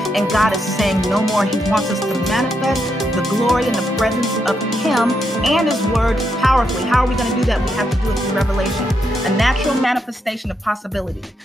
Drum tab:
HH |xxoxxxoxxxoxxxox|xxoxxxoxxxoxxxox|xxoxxxoxxxoxxxox|xxoxxxoxxxoxxxox|
BD |----------------|----------------|----------------|o---o---o---o---|

HH |xxoxxxoxxxoxxxox|
BD |o---o---o---o---|